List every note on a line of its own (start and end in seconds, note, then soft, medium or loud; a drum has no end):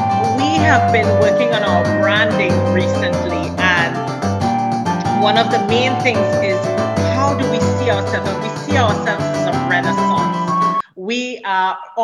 0.00 0.54 G2 medium
0.00 0.48 A2 medium
0.00 0.39 G5 medium
0.09 0.53 G3 medium
0.09 0.53 C4 medium
0.09 0.53 D4 medium
0.09 0.39 G4 medium
0.09 0.38 C5 medium
0.09 0.37 D5 medium
0.09 pandeiro soft
0.24 pandeiro medium
0.38 0.56 G4 medium
0.38 0.55 C5 medium
0.38 0.55 D5 medium
0.38 0.61 G5 medium
0.38 pandeiro medium
0.57 0.98 G2 medium
0.57 1.18 G2 medium
0.57 0.76 F3 medium
0.57 0.77 B3 medium
0.57 0.77 D4 medium
0.57 0.72 F4 soft
0.57 0.72 G4 soft
0.57 0.73 B4 soft
0.57 0.73 D5 soft
0.57 1.03 F5 medium
0.57 pandeiro medium
0.74 0.87 G4 medium
0.74 0.87 B4 medium
0.74 0.88 D5 medium
0.74 pandeiro soft
0.88 1.19 F3 medium
0.88 1.19 B3 soft
0.88 1.19 D4 medium
0.88 muted cavaquinho stroke soft
0.88 pandeiro medium
1.02 1.17 G2 medium
1.02 1.35 G4 soft
1.02 1.35 B4 medium
1.02 1.34 D5 medium
1.02 1.54 D5 loud
1.02 pandeiro medium
1.21 1.62 D3 medium
1.21 1.82 D3 soft
1.21 pandeiro medium
1.38 1.65 F3 medium
1.38 1.65 B3 medium
1.38 1.65 D4 medium
1.38 1.50 G4 medium
1.38 1.51 B4 medium
1.38 1.52 D5 medium
1.38 pandeiro soft
1.51 1.67 F4 soft
1.51 1.67 G4 soft
1.51 1.66 B4 soft
1.51 1.65 D5 medium
1.51 2.31 D#5 medium
1.51 pandeiro medium
1.66 1.81 G2 medium
1.66 2.11 G3 medium
1.66 2.11 C4 medium
1.66 2.11 D#4 medium
1.66 1.83 G4 soft
1.66 1.83 B4 medium
1.66 1.82 D5 medium
1.66 pandeiro medium
1.85 2.26 G#2 medium
1.85 2.46 G#2 medium
1.85 2.14 G#4 soft
1.85 2.14 C5 soft
1.85 2.15 D#5 soft
1.85 2.15 G5 medium
1.85 pandeiro medium
2.03 pandeiro soft
2.16 muted cavaquinho stroke soft
2.16 pandeiro medium
2.30 2.45 D#3 medium
2.30 2.59 G3 medium
2.30 2.59 C4 medium
2.30 2.59 D#4 medium
2.30 3.24 C5 medium
2.30 2.47 C5 medium
2.30 2.47 D#5 medium
2.30 2.46 G5 medium
2.30 pandeiro medium
2.48 3.03 G2 medium
2.48 3.10 D#3 medium
2.48 2.64 G#4 soft
2.48 2.64 C5 soft
2.48 2.64 D#5 soft
2.48 2.63 G5 medium
2.48 pandeiro medium
2.65 2.93 G3 medium
2.65 2.93 C4 medium
2.65 2.93 D#4 medium
2.65 2.94 C5 medium
2.65 2.94 D#5 medium
2.65 2.92 G5 medium
2.65 pandeiro soft
2.80 pandeiro medium
2.93 3.55 C4 medium
2.93 3.55 D4 medium
2.93 3.56 A4 medium
2.93 3.11 C5 medium
2.93 3.11 D#5 medium
2.93 3.10 G5 medium
2.93 pandeiro medium
3.12 3.53 F2 medium
3.12 3.74 F3 medium
3.12 3.27 D4 soft
3.12 3.28 A4 soft
3.12 3.28 D5 soft
3.12 3.28 F5 soft
3.12 pandeiro medium
3.29 3.42 A4 medium
3.29 3.42 D5 medium
3.29 3.43 F5 medium
3.29 pandeiro soft
3.43 muted cavaquinho stroke soft
3.43 pandeiro medium
3.57 3.73 F2 medium
3.57 3.87 C4 medium
3.57 3.87 D4 medium
3.57 3.91 A4 medium
3.57 3.87 A4 medium
3.57 3.90 D5 medium
3.57 3.90 F5 medium
3.57 pandeiro medium
3.76 4.17 C3 medium
3.76 4.38 C3 soft
3.76 pandeiro medium
3.94 4.37 C4 soft
3.94 4.37 D4 medium
3.94 4.37 A4 medium
3.94 4.07 A4 soft
3.94 4.07 D5 medium
3.94 4.07 F5 medium
3.94 pandeiro soft
4.07 4.22 D4 soft
4.07 4.23 A4 soft
4.07 4.22 D5 medium
4.07 4.21 F5 soft
4.07 pandeiro medium
4.22 4.37 G2 medium
4.22 4.39 A4 medium
4.22 4.39 D5 medium
4.22 4.38 F5 medium
4.22 pandeiro medium
4.40 4.81 A#2 medium
4.40 5.02 A#2 medium
4.40 4.84 G3 medium
4.40 4.71 D4 medium
4.40 4.84 D4 soft
4.40 4.84 F4 medium
4.40 4.71 A#4 soft
4.40 4.72 D5 medium
4.40 4.86 G5 loud
4.40 4.72 G5 medium
4.40 pandeiro medium
4.58 pandeiro soft
4.72 muted cavaquinho stroke soft
4.72 pandeiro medium
4.85 5.00 F3 medium
4.85 5.30 G3 medium
4.85 5.31 D4 medium
4.85 5.31 F4 medium
4.85 5.03 A#4 medium
4.85 5.03 D5 medium
4.85 5.02 G5 medium
4.85 4.92 A5 medium
4.85 pandeiro medium
5.04 5.59 A#2 medium
5.04 5.65 F3 medium
5.04 5.19 D4 soft
5.04 5.20 A#4 medium
5.04 5.20 D5 medium
5.04 5.50 G5 loud
5.04 5.20 G5 soft
5.04 pandeiro medium
5.22 5.50 A#4 medium
5.22 5.50 D5 medium
5.22 5.48 G5 medium
5.22 pandeiro soft
5.35 5.55 G3 medium
5.35 5.55 D4 medium
5.35 5.55 F4 medium
5.35 pandeiro medium
5.50 5.67 A#4 medium
5.50 5.67 D5 medium
5.50 5.66 G5 medium
5.50 5.71 G5 medium
5.50 pandeiro medium
5.69 6.09 A2 medium
5.69 6.30 A3 medium
5.69 6.12 D4 medium
5.69 5.83 F#4 soft
5.69 6.12 F#4 medium
5.69 5.84 A4 soft
5.69 6.12 C5 medium
5.69 5.84 C5 soft
5.69 5.84 D5 soft
5.69 6.14 F#5 medium
5.69 pandeiro medium
5.86 5.99 A4 medium
5.86 6.00 C5 medium
5.86 6.00 D5 medium
5.86 pandeiro soft
6.00 muted cavaquinho stroke soft
6.00 pandeiro medium
6.14 6.29 A2 medium
6.14 6.58 D4 medium
6.14 6.59 F#4 medium
6.14 6.47 A4 medium
6.14 6.59 C5 medium
6.14 6.47 C5 medium
6.14 6.66 D5 medium
6.14 6.46 D5 medium
6.14 pandeiro medium
6.32 6.73 A2 medium
6.32 6.94 A3 medium
6.32 pandeiro medium
6.49 6.64 A4 soft
6.49 6.64 C5 medium
6.49 6.64 D5 medium
6.49 pandeiro soft
6.63 6.83 D4 medium
6.63 6.83 F#4 medium
6.63 6.79 F#4 soft
6.63 6.79 A4 soft
6.63 6.83 C5 medium
6.63 6.79 C5 medium
6.63 6.77 D5 medium
6.63 7.45 E5 medium
6.63 pandeiro medium
6.77 6.92 A2 medium
6.77 6.95 A4 soft
6.77 6.95 C5 medium
6.77 6.94 D5 medium
6.77 pandeiro medium
6.96 7.37 G2 medium
6.96 7.58 G3 medium
6.96 7.27 D4 soft
6.96 7.24 D4 medium
6.96 7.24 E4 medium
6.96 7.28 G4 soft
6.96 7.24 B4 medium
6.96 7.28 B4 medium
6.96 7.28 E5 soft
6.96 pandeiro medium
7.14 pandeiro soft
7.27 7.47 D4 soft
7.27 7.48 E4 medium
7.27 7.48 B4 medium
7.27 muted cavaquinho stroke soft
7.27 pandeiro medium
7.41 7.56 D3 medium
7.41 7.59 G4 medium
7.41 8.40 B4 medium
7.41 7.59 B4 medium
7.41 7.58 E5 medium
7.41 pandeiro medium
7.59 8.14 G2 medium
7.59 8.22 D3 medium
7.59 7.75 D4 soft
7.59 8.02 D4 medium
7.59 8.02 E4 soft
7.59 7.76 G4 soft
7.59 8.02 B4 medium
7.59 7.76 B4 soft
7.59 7.76 E5 soft
7.59 pandeiro medium
7.78 8.07 G4 soft
7.78 8.06 B4 medium
7.78 8.05 E5 medium
7.78 pandeiro soft
7.92 pandeiro medium
8.06 8.23 G4 soft
8.06 8.23 B4 medium
8.06 8.22 E5 medium
8.06 pandeiro medium
8.24 8.65 D3 medium
8.24 8.86 G3 medium
8.24 8.40 D4 soft
8.24 8.55 D4 medium
8.24 8.55 E4 medium
8.24 8.40 G4 soft
8.24 8.55 B4 medium
8.24 8.40 B4 soft
8.24 8.40 E5 soft
8.24 pandeiro medium
8.41 8.54 G4 medium
8.41 8.54 B4 medium
8.41 8.55 E5 medium
8.41 pandeiro soft
8.55 muted cavaquinho stroke soft
8.55 pandeiro medium
8.69 8.84 G2 medium
8.69 9.30 D4 medium
8.69 9.31 E4 medium
8.69 9.03 G4 soft
8.69 9.02 B4 medium
8.69 9.31 B4 medium
8.69 9.02 E5 medium
8.69 pandeiro medium
8.88 9.50 D3 soft
8.88 9.17 E3 medium
8.88 pandeiro medium
9.06 9.18 G4 medium
9.06 9.19 B4 medium
9.06 9.19 E5 medium
9.06 pandeiro soft
9.18 9.48 D3 medium
9.18 9.35 D4 soft
9.18 9.34 G4 soft
9.18 9.33 B4 medium
9.18 9.54 E5 medium
9.18 9.32 E5 medium
9.18 pandeiro medium
9.33 9.78 G3 medium
9.33 9.79 D4 medium
9.33 9.79 E4 medium
9.33 9.51 G4 soft
9.33 9.50 B4 medium
9.33 9.50 E5 medium
9.33 pandeiro medium
9.52 9.93 C3 medium
9.52 10.13 C3 medium
9.52 9.81 D4 soft
9.52 9.81 G4 medium
9.52 9.82 C5 medium
9.52 9.82 E5 medium
9.52 9.83 G5 medium
9.52 pandeiro medium
9.70 pandeiro soft
9.82 10.03 G3 medium
9.82 10.03 D4 soft
9.82 10.03 E4 medium
9.82 10.44 B5 medium
9.82 muted cavaquinho stroke soft
9.82 pandeiro medium
9.97 10.12 G3 medium
9.97 10.14 G4 medium
9.97 10.14 C5 medium
9.97 10.14 E5 medium
9.97 pandeiro medium
10.15 10.71 F3 medium
10.15 10.77 G3 medium
10.15 10.31 D4 soft
10.15 10.76 D4 medium
10.15 10.76 E4 medium
10.15 10.31 G4 soft
10.15 10.31 C5 soft
10.15 10.31 E5 medium
10.15 pandeiro medium
10.32 10.62 G4 soft
10.32 10.61 C5 medium
10.32 10.59 E5 medium
10.32 pandeiro soft
10.48 10.80 C#6 loud
10.48 pandeiro medium
10.61 10.78 G4 soft
10.61 10.78 C5 soft
10.61 10.77 E5 medium
10.61 pandeiro medium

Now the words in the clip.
we have been working on our branding recently, and one of the main things is how do we see ourselves? And we see ourselves as a renaissance. We are,